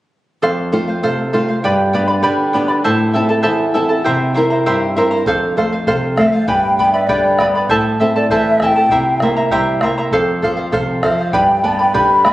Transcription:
0.42 F2 A4 C5 F5
0.72 A3 C4 F4 A4 C5 F5
0.88 C5 F5
1.03 C3 A4 C5 F5
1.33 A3 C4 F4 A4 C5 F5
1.48 C5 F5
1.64 G2 G4 B4 D5 G5 B5
1.93 B3 D4 G4 B4 D5 G5 B5
2.08 B4 D5 B5
2.23 D3 G4 B4 D5 G5 B5
2.53 B3 D4 G4 B4 D5 G5 B5
2.68 B4 D5 B5
2.84 A2 E4 A4 C5 E5 A5
3.13 C4 E4 A4 E5 A5
3.29 E4 A4 A5
3.43 E2 E4 A4 C5 E5 A5
3.74 C4 E4 A4 E5 A5
3.89 E4 A4 A5
4.04 C3 E4 G4 C5 E5 A#5
4.34 C4 E4 A#4 C5 E5 A#5
4.50 E4 C5 A#5
4.66 G2 E4 G4 C5 E5 A#5
4.96 C4 E4 A#4 C5 E5 A#5
5.11 E4 C5 A#5
5.26 F2 A4 C5 F5, bombo low
5.57 A3 A4 C5 F5, bombo low
5.73 C5 F5
5.87 C3 A4 C5 F5, bombo low
6.17 A3 A4 C5 E5 F5, bombo rim, bombo low
6.32 C5 F5
6.48 G2 G4 B4 D5 G5 G#5 B5, bombo low
6.78 B3 B4 D5 G5 B5, bombo low
6.93 B4 D5 E5 B5
7.07 D3 G4 B4 D5 G5 B5, bombo low
7.39 B3 B4 D5 G5 B5, bombo rim, bombo low
7.55 B4 D5 B5
7.69 A2 E4 A4 C5 E5 A5, bombo low
8.00 C4 E4 A4 E5 A5
8.15 E4 A4 D5 A5
8.29 E3 E4 A4 C5 E5 A5, bombo low
8.60 C4 E4 A4 E5 G#5 A5, bombo rim, bombo low
8.65 G5
8.76 E4 A4 A5
8.89 C3 E4 G4 C5 E5 A#5, bombo low
9.20 A#3 E4 C5 E5 A#5, bombo rim, bombo low
9.36 E4 E5 A#5
9.51 G3 E4 G4 C5 E5 A#5, bombo low
9.81 A#3 E4 C5 E5 A#5, bombo rim, bombo low
9.98 E4 E5 A#5
10.11 F2 A4 C5 F5, bombo low
10.42 F3 A4 C5 F5, bombo low
10.57 C5 F5
10.72 C3 A4 C5 F5, bombo low
11.03 F3 A4 C5 E5 F5, bombo rim, bombo low
11.18 C5 F5
11.33 G2 G4 B4 D5 G5 B5, bombo low
11.64 B3 B4 D5 G5 A5 B5, bombo low
11.79 B4 D5 G5 B5
11.94 D3 G4 B4 D5 G5 B5, bombo low
12.25 B3 B4 D5 G5 B5, bombo rim, bombo low

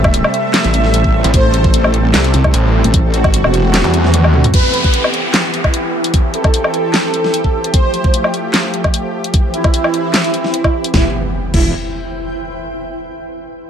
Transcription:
Already playing: A1 C3 G3 A3 C4 A4 E5 A5
0.04 kick, low woodblock
0.14 closed hi-hat
0.24 low woodblock
0.34 closed hi-hat
0.54 snare, clap, closed hi-hat
0.64 A1, closed hi-hat
0.74 closed hi-hat
0.84 snare
0.94 closed hi-hat
1.04 kick
1.24 A1, closed hi-hat
1.34 A1 C5, kick, closed hi-hat
1.54 closed hi-hat
1.64 kick
1.74 closed hi-hat
1.84 low woodblock
1.94 closed hi-hat
2.14 C2, snare, clap, closed hi-hat
2.24 closed hi-hat
2.34 C2, closed hi-hat
2.44 kick, low woodblock
2.54 A1, closed hi-hat
2.84 A1, closed hi-hat
2.94 kick, closed hi-hat
3.14 F#4, closed hi-hat
3.24 G#1, kick, low woodblock
3.34 closed hi-hat
3.44 E1, low woodblock
3.54 closed hi-hat
3.74 snare, clap, closed hi-hat
3.84 E2, closed hi-hat
3.94 closed hi-hat
4.04 snare
4.14 closed hi-hat, high tom
4.24 D#2, high tom, low woodblock
4.34 mid tom
4.44 closed hi-hat, mid tom
4.54 E3 B3 E4 G4 B4, kick, closed hi-hat, downlifter
4.74 closed hi-hat
4.80 G5
4.84 kick
4.94 closed hi-hat
5.04 low woodblock
5.14 closed hi-hat
5.34 snare, clap, closed hi-hat
5.54 closed hi-hat
5.64 kick, low woodblock
5.74 closed hi-hat
6.04 closed hi-hat
6.14 C4 G4, kick, closed hi-hat
6.32 A4 C5, closed hi-hat
6.44 kick, low woodblock
6.54 closed hi-hat
6.64 low woodblock
6.74 closed hi-hat
6.94 snare, clap, closed hi-hat
7.14 closed hi-hat
7.24 snare
7.34 closed hi-hat
7.44 kick
7.64 closed hi-hat
7.74 F3 A3 F4 C5, kick, closed hi-hat
7.94 closed hi-hat
8.04 kick
8.14 closed hi-hat
8.22 A4, low woodblock
8.34 closed hi-hat
8.54 snare, clap, closed hi-hat
8.74 closed hi-hat
8.84 kick, low woodblock
8.94 closed hi-hat
9.24 closed hi-hat
9.34 E3 C4 E4, kick, closed hi-hat
9.54 E4 C5, closed hi-hat
9.64 kick, low woodblock
9.74 closed hi-hat
9.84 low woodblock
9.94 closed hi-hat
10.14 snare, clap, closed hi-hat
10.24 closed hi-hat
10.34 closed hi-hat
10.44 snare
10.54 closed hi-hat
10.64 kick, low woodblock
10.84 closed hi-hat
10.94 E1 E3 B3 E4 G4, kick, snare, impact
11.00 B4
11.06 G5
11.54 E1 E4, kick, crash

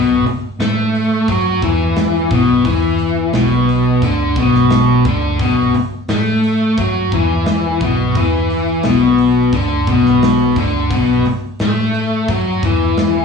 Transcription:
Already playing: B1 B2
0.25 muted fingered electric bass stroke, muted overdriven electric guitar stroke, open hi-hat
0.59 A2 A3, snare, open hi-hat
0.95 open hi-hat
1.28 F#2 F#3, kick, open hi-hat
1.62 E2 E3, kick, open hi-hat
1.96 snare, open hi-hat
2.31 B1 B2, kick, open hi-hat
2.65 E2 E3, kick, open hi-hat
2.99 open hi-hat
3.33 B1 B2, snare, open hi-hat
3.69 open hi-hat
4.02 D2 D3, kick, open hi-hat
4.36 B1 B2, kick, open hi-hat
4.55 snare
4.70 snare, open hi-hat
5.05 D2 D3, kick, open hi-hat
5.39 B1 B2, kick, open hi-hat
5.74 muted fingered electric bass stroke, muted overdriven electric guitar stroke, open hi-hat
6.08 A2 A3, snare, open hi-hat
6.44 open hi-hat
6.77 F#2 F#3, kick, open hi-hat
7.12 E2 E3, kick, open hi-hat
7.46 snare, open hi-hat
7.81 B1 B2, kick, open hi-hat
8.15 E2 E3, kick, open hi-hat
8.50 open hi-hat
8.83 B1 B2, snare, open hi-hat
9.19 open hi-hat
9.52 D2 D3, kick, open hi-hat
9.87 B1 B2, kick, open hi-hat
10.06 snare
10.22 snare, open hi-hat
10.56 D2 D3, kick, open hi-hat
10.90 B1 B2, kick, open hi-hat
11.25 muted overdriven electric guitar stroke, open hi-hat
11.59 A2 A3, snare, open hi-hat
11.94 open hi-hat
12.28 F#2 F#3, kick, open hi-hat
12.63 E2 E3, kick, open hi-hat
12.97 snare, open hi-hat

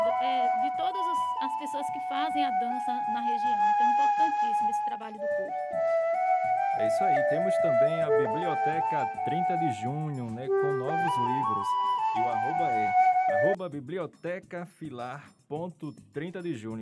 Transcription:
Already playing: E5
0.10 F#5
0.92 B5
1.37 A5
1.80 F#5
2.71 G#5
5.19 D5
5.49 F#5
5.72 E5
6.14 F#5
6.57 G5
6.79 E5
6.98 F#5
7.17 D5
7.35 E5
8.08 A4
8.26 A5
8.42 G5
8.81 A5
8.99 G5
9.18 F#5
10.46 G4
10.89 G5
11.08 B5
11.26 A5
11.44 C#6
11.62 B5
11.99 A5
12.16 F#5
12.32 G5
12.51 F#5
13.29 D5

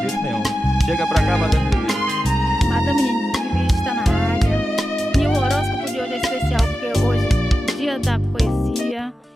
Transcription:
Already playing: G3 G#3 C4 D#4
0.09 G#5, closed hi-hat
0.45 G#5, muted fingered electric bass stroke, cross-stick, closed hi-hat
0.64 C2
0.81 kick, closed hi-hat
1.15 G#1 G3 G#3 C4 D#4 A#4, kick, closed hi-hat
1.35 G#3 F4
1.52 C2 C4 G#4, kick, closed hi-hat
1.72 A#3 G4, kick
1.88 G#3 F4, cross-stick, closed hi-hat
1.92 C6
2.08 C4 G#4, closed hi-hat
2.25 C2 A#5, closed hi-hat
2.60 F1 G#3 C4 D#4 F4, kick, closed hi-hat
2.98 closed hi-hat
3.33 G#5, muted fingered electric bass stroke, cross-stick, closed hi-hat
3.53 F2
3.69 kick, closed hi-hat
3.73 G#5
4.05 F1 G#3 C4 D#4 F4 F5, kick, closed hi-hat
4.41 G#1 D#5, kick, closed hi-hat
4.78 cross-stick, closed hi-hat
4.98 closed hi-hat
5.14 G1 A#3 D4 F4 G4 G5, kick, closed hi-hat
5.35 closed hi-hat
5.51 closed hi-hat
5.81 E5
5.87 F5, closed hi-hat
6.23 muted fingered electric bass stroke, cross-stick, closed hi-hat
6.42 D2
6.59 D5, kick, closed hi-hat
6.94 G1 A#3 D4 F4 G4 D5, closed hi-hat
7.31 A#1, kick, closed hi-hat
7.51 kick
7.68 cross-stick, closed hi-hat
8.03 G1, closed hi-hat
8.39 C2 A#3 C4 D#4 F4, kick, closed hi-hat
8.47 G4
8.76 D#5, closed hi-hat

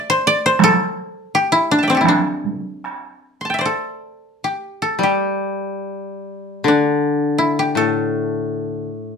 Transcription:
Already playing: A4 D5 E5
0.10 C5
0.27 D5
0.46 C5
0.60 A4, taiko rim, taiko high
1.35 G4
1.52 E4
1.71 D4
1.79 A5
1.83 E5 G5
1.88 C4 C5 D5
1.95 G4 A4
2.01 E4
2.05 D4, taiko rim, taiko high
2.45 taiko high
2.84 taiko rim
3.41 C6
3.45 A5
3.50 G5
3.54 E5
3.59 C5 D5
3.65 A4
4.44 G4
4.82 A4
4.99 G3
5.03 G4
6.64 D3
6.68 D4
7.38 E4
7.59 G4
7.75 A2 A4

